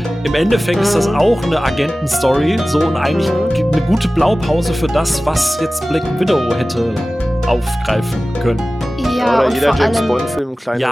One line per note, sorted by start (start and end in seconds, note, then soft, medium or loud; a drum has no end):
0.00 0.24 A#1 loud
0.04 0.27 A#4 medium
0.04 muted nylon-string guitar stroke medium
0.04 cowbell loud
0.04 high conga soft
0.04 high timbale medium
0.04 low agogo loud
0.27 0.49 G#1 medium
0.27 0.72 F4 medium
0.27 high conga soft
0.27 high timbale medium
0.27 low agogo medium
0.50 1.59 A#1 medium
0.50 cowbell medium
0.50 high bongo medium
0.50 high conga medium
0.50 low timbale medium
0.73 0.96 G#3 medium
0.73 0.96 C#4 medium
0.73 0.95 F4 medium
0.73 0.96 G#4 medium
0.73 cowbell medium
0.73 low bongo medium
0.73 high conga medium
0.73 low timbale medium
0.73 low agogo medium
0.96 1.19 F3 medium
0.96 1.19 G#3 medium
0.96 1.20 C#4 medium
0.96 1.19 F4 medium
0.96 cowbell loud
0.96 high conga soft
0.96 low agogo loud
1.20 1.88 G#3 medium
1.20 1.89 C#4 medium
1.20 1.88 F4 medium
1.20 1.64 G#4 medium
1.20 high conga soft
1.42 1.67 C#5 loud
1.42 cowbell medium
1.42 high conga loud
1.42 low agogo medium
1.65 2.31 D#2 loud
1.65 2.10 D#4 medium
1.65 2.13 D#5 loud
1.65 high conga soft
1.65 low conga medium
1.65 low agogo loud
1.89 muted nylon-string guitar stroke medium
1.89 cowbell loud
1.89 high conga soft
2.11 2.56 F#4 medium
2.11 2.55 F5 loud
2.11 high conga soft
2.11 low agogo medium
2.34 3.44 F2 loud
2.34 2.57 D#3 medium
2.34 2.58 A#3 medium
2.34 2.58 D#4 medium
2.34 2.57 F#4 medium
2.34 cowbell medium
2.34 high conga medium
2.34 low agogo loud
2.58 2.81 A#3 medium
2.58 2.80 D#4 medium
2.58 2.80 F#4 medium
2.58 3.06 D#5 loud
2.58 2.80 F5 medium
2.58 cowbell medium
2.58 high conga medium
2.80 3.03 C3 medium
2.80 3.03 D#3 medium
2.80 3.03 A3 medium
2.80 3.03 C4 medium
2.80 3.26 F4 medium
2.80 3.03 F4 medium
2.80 cowbell loud
2.80 high conga soft
2.80 low agogo medium
3.04 3.73 D#3 medium
3.04 3.73 A3 medium
3.04 3.73 C4 medium
3.04 3.72 F4 medium
3.04 3.70 C5 medium
3.04 high conga soft
3.04 low agogo medium
3.26 3.72 C5 medium
3.26 cowbell medium
3.26 high conga loud
3.26 low agogo loud
3.49 4.15 A#1 loud
3.49 cowbell medium
3.49 high conga soft
3.72 3.95 F4 medium
3.72 muted nylon-string guitar stroke medium
3.72 cowbell loud
3.72 high conga soft
3.72 low agogo loud
3.95 4.41 G#4 medium
3.95 high conga soft
3.95 low agogo medium
4.18 5.28 A#1 loud
4.18 4.42 F3 medium
4.18 4.42 G#3 medium
4.18 4.42 C#4 medium
4.18 4.42 F4 medium
4.18 cowbell medium
4.18 high conga medium
4.18 low timbale medium
4.41 4.65 G#3 medium
4.41 4.65 C#4 medium
4.41 4.65 F4 medium
4.41 4.87 A#4 medium
4.41 cowbell medium
4.41 high conga medium
4.41 low agogo medium
4.64 4.88 F3 medium
4.64 4.88 G#3 medium
4.64 4.88 C#4 medium
4.64 4.88 F4 medium
4.64 cowbell loud
4.64 high conga soft
4.64 low agogo loud
4.87 5.58 G#3 soft
4.87 5.57 C#4 medium
4.87 5.57 F4 medium
4.87 5.33 G#4 medium
4.87 high conga soft
5.10 5.20 C#5 medium
5.10 cowbell medium
5.10 high conga loud
5.10 low agogo medium
5.34 6.00 D#2 loud
5.34 5.79 D#4 medium
5.34 5.82 D#5 loud
5.34 high conga soft
5.34 low conga medium
5.34 low agogo loud
5.57 muted nylon-string guitar stroke medium
5.57 cowbell loud
5.57 high conga soft
5.80 6.26 F#4 medium
5.80 6.24 F5 loud
5.80 high conga soft
5.80 low agogo medium
6.03 7.13 F2 medium
6.03 6.26 D#3 medium
6.03 6.26 A#3 medium
6.03 6.26 D#4 medium
6.03 6.27 F#4 medium
6.03 cowbell medium
6.03 high conga medium
6.03 low timbale medium
6.03 low agogo loud
6.26 6.50 A#3 medium
6.26 6.50 D#4 medium
6.26 6.49 F#4 medium
6.26 6.70 D#5 loud
6.26 6.50 F5 medium
6.26 cowbell medium
6.26 high conga medium
6.49 6.71 C3 medium
6.49 6.72 D#3 medium
6.49 6.72 A3 medium
6.49 6.72 C4 medium
6.49 6.95 F4 medium
6.49 6.73 F4 medium
6.49 cowbell loud
6.49 high conga soft
6.49 low agogo medium
6.72 7.43 D#3 medium
6.72 7.42 A3 medium
6.72 7.42 C4 medium
6.72 7.42 F4 medium
6.72 high conga soft
6.72 low agogo medium
6.77 7.40 C5 medium
6.96 7.41 C5 medium
6.96 cowbell medium
6.96 high conga loud
6.96 low agogo loud
7.19 7.85 A#1 loud
7.19 cowbell medium
7.19 high conga soft
7.42 7.65 F4 medium
7.42 muted nylon-string guitar stroke medium
7.42 cowbell loud
7.42 high conga soft
7.42 low agogo loud
7.66 8.11 G#4 medium
7.66 high conga soft
7.66 low agogo medium
7.89 8.97 A#1 medium
7.89 8.11 F3 medium
7.89 8.11 G#3 medium
7.89 8.11 C#4 medium
7.89 8.11 F4 medium
7.89 cowbell medium
7.89 high conga medium
8.12 8.35 G#3 medium
8.12 8.34 C#4 medium
8.12 8.34 F4 medium
8.12 8.57 A#4 medium
8.12 cowbell medium
8.12 high conga medium
8.12 low agogo medium
8.35 8.57 F3 medium
8.35 8.57 G#3 medium
8.35 8.58 C#4 medium
8.35 8.57 F4 medium
8.35 cowbell loud
8.35 high conga soft
8.35 low agogo loud
8.57 9.27 G#3 medium
8.57 9.26 C#4 medium
8.57 9.26 F4 medium
8.57 9.03 G#4 medium
8.57 high conga soft
8.81 9.05 C#5 medium
8.81 cowbell medium
8.81 high conga loud
8.81 low agogo medium
9.04 9.69 D#2 loud
9.04 9.49 D#4 medium
9.04 9.47 D#5 loud
9.04 high conga soft
9.04 low conga medium
9.04 low agogo loud
9.26 muted nylon-string guitar stroke medium
9.26 cowbell loud
9.26 high conga soft
9.49 9.95 F#4 medium
9.49 9.96 F5 loud
9.49 high conga soft
9.49 low agogo medium
9.72 10.39 F2 medium
9.72 9.95 D#3 medium
9.72 9.95 A#3 medium
9.72 9.95 D#4 medium
9.72 9.94 F#4 medium
9.72 cowbell medium
9.72 high conga medium
9.72 low timbale medium
9.72 low agogo loud
9.95 10.18 A#3 medium
9.95 10.18 D#4 medium
9.95 10.18 F#4 medium
9.95 10.39 D#5 loud
9.95 10.18 F5 medium
9.95 cowbell medium
9.95 high conga medium
10.18 10.39 C3 medium
10.18 10.39 D#3 medium
10.18 10.39 A3 medium
10.18 10.39 C4 medium
10.18 10.39 F4 medium
10.18 cowbell loud
10.18 high conga soft
10.18 low agogo medium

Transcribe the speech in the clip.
Im Endeffekt ist das Mhm. auch eine Agentenstory, so und eigentlich Mhm. eine gute Blaupause für das, was jetzt Black Widow hätte aufgreifen können. Ja, oder und jeder James Bond-Film, ein kleiner Ja.